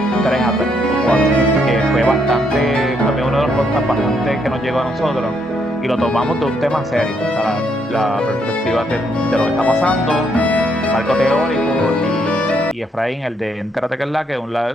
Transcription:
Already playing: E2 G#3 B3 G#4 B4
0.11 D#2 F#3 F#4 D#5
0.35 A3 A4
0.59 F#3 B3 B4
0.83 C#4 C#5
1.07 C#2 A3 D#4 E4 A4 C#5 D#5
1.31 E4 E5
1.55 C#2 C#4 G#4 C#5
1.80 D#4 D#5
2.03 A3 E4 F#4 E5
2.27 F#4 F#5
2.51 B1 B3 F#4 G#4 D#5 G#5
2.74 A4 A5
2.99 C#2 G#3 A3 E4 A4 C#5
3.23 B3 B4
3.47 A1 A3 C#4 F#4 C#5
3.72 D#4 D#5
3.97 B1 G#3 A3 D#4 G#4 B4
4.21 F#3 F#4
4.46 E2 E3 E4 G#4
4.98 G#3 E4 B4
5.49 G#3 E4 B4
5.97 E2 G#2 G#4
6.22 A2 B3 A4
6.46 B2 B4
6.70 C#3 E4 C#5
6.95 G#2 D#3 D#5
7.20 E3 E4 B4 E5
7.44 A2 C#3 C#5
7.69 C#4
7.92 C#3 A4 C#5
8.17 B2 B4 C#5
8.41 A2 A4
8.65 E2 E4
8.89 A#1 E3 C#4 A#4
9.14 C#4 C#5
9.37 G4 D#5
9.60 C#5 E5
9.86 B1 A3 D#4 F#5
10.10 D#4 A4 G#5
10.34 E2 G#3 E4 E5
10.59 B3
10.83 G#4 E5
11.06 B4 C#5
11.31 G#4 B4
11.55 E4 G#4
11.79 G#2 E3 D4 B4
12.02 D4 C#5
12.26 B4 D5
12.50 D5 E5

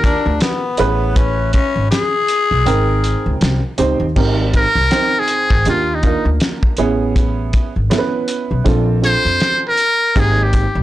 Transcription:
Already playing: D#2 D4 F4 G4 A#4
0.04 D4, kick, closed hi-hat
0.26 D2
0.40 B3, snare, closed hi-hat
0.77 A1 C#4 E4 G#4 B4, closed hi-hat
1.16 C#4, kick, closed hi-hat
1.53 C#4, kick, closed hi-hat
1.76 G#1
1.91 G#4, snare, closed hi-hat
2.28 closed hi-hat
2.51 B1
2.66 G#1 C4 D#4 A#4 G5, closed hi-hat
3.04 closed hi-hat
3.26 C#2
3.41 C2, snare, closed hi-hat
3.78 C#2 C4 D#4 G4 C5, closed hi-hat
4.00 D#2
4.16 G#1 C4 D#4 G4 A#4, kick, crash
4.54 A#4, kick, closed hi-hat
4.75 C2
4.91 C4 D#4 C5 G5, snare, closed hi-hat
5.20 G#4
5.28 closed hi-hat
5.50 G#1, kick
5.65 D#2 A#3 D4 F4 G4, closed hi-hat
5.70 F4
5.95 D#4
6.03 A#3 D4 F4 A#4, kick, closed hi-hat
6.25 D2
6.40 snare, closed hi-hat
6.63 kick
6.77 A1 B3 C#4 E4 G#4, closed hi-hat
7.16 kick, closed hi-hat
7.53 kick, closed hi-hat
7.76 G#1
7.90 B3 C#4 E4 A4, snare, closed hi-hat
7.98 B4
8.28 closed hi-hat
8.51 B1
8.64 A#1 C4 D4 F4 A4, kick, closed hi-hat
9.02 C4 D4 F4 A4 C5, closed hi-hat
9.25 F2
9.40 snare, closed hi-hat
9.69 A#4
9.77 closed hi-hat
10.15 G#1 A#3 C4 D#4 G4, kick, closed hi-hat
10.19 G#4
10.43 G4
10.53 kick, closed hi-hat
10.75 C2

